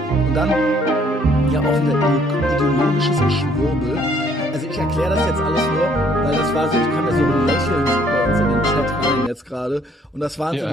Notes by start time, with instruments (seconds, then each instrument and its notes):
Already playing: harp G#2 F3 G#3 C4 F4 G#4 C5 F5, cello section F4
0.10 double bass section C2, harp C3, cello section D#4
0.30 harp C4
0.50 harp G3, viola section D#4, clarinet C5, violin section D#5 G5
0.69 harp G4
0.81 clarinet A#4
0.87 cello section C4, viola section D#4, clarinet G#4, harp D#5, violin section D#5 G5
1.08 harp G4
1.19 clarinet G4
1.25 double bass section D2, harp D3
1.46 harp A#3
1.64 cello section A#3, viola section D4, harp D4, clarinet A#4, violin section F5 A#5
1.84 harp A#4
1.94 clarinet G#4
2.02 viola section D4, cello section D4, clarinet G4, violin section F5 A#5, harp F5
2.22 harp D5
2.33 clarinet F4
2.41 double bass section D2, harp D3, cello section F4, clarinet C5
2.60 harp G#3, clarinet G#4
2.80 viola section D4, harp D4, clarinet G4, violin section F5 G#5
3.00 clarinet F4, harp G#4
3.19 double bass section G1, harp G2, viola section B3, clarinet G4, violin section F5 G5
3.39 harp B3 F4, clarinet D4
3.57 double bass section C2, harp C3, clarinet C4, cello section D#4
3.79 harp G3
3.98 viola section C4, harp C4, violin section F5 G5
4.18 harp G4
4.28 violin section D#5
4.38 viola section C4, violin section D5 G5, harp D#5
4.58 harp C5
4.68 clarinet F4, violin section C5
4.75 double bass section D#2, harp D#3, clarinet D#4, oboe D#5, flute section A#5
4.97 harp G3, clarinet G4
5.15 cello section G3, harp A#3, viola section A#3, clarinet A#4, violin section D#5 G5
5.35 harp D#4, clarinet G4
5.54 viola section A#3, cello section C4, harp G4, violin section D#5 G5
5.75 harp D#4, clarinet C5
5.93 double bass section G1, harp G2, cello section A#3, clarinet A#4, flute section G5
6.13 harp D#3, clarinet G#4
6.32 harp G3, cello section A#3, viola section A#3, clarinet G4, violin section D#5 G5
6.52 harp A#3, clarinet A#4
6.71 viola section A#3, cello section D#4, harp D#4, clarinet F4, violin section D#5 G5
6.91 harp A#3, clarinet G4
7.03 clarinet G4
7.10 double bass section F1, harp F2, cello section D4, clarinet F4, oboe F5, flute section C6
7.30 harp C3, clarinet G#4
7.47 harp G#3, cello section C4, viola section C4, clarinet C5, violin section F5 C6
7.66 harp C4, clarinet G#4
7.86 cello section A#3, viola section C4, harp F4, violin section F5 C6
8.06 harp C4, clarinet D5
8.24 double bass section G#1, harp G#2, cello section G#3, clarinet C5
8.44 harp G#3, clarinet A#4
8.63 harp F3, cello section C4, viola section C4, clarinet G#4, violin section F5 C6
8.83 harp C4, clarinet C5
9.02 cello section C4, viola section C4, harp F4, clarinet G4, violin section F5 C6
9.22 harp C4, clarinet G#4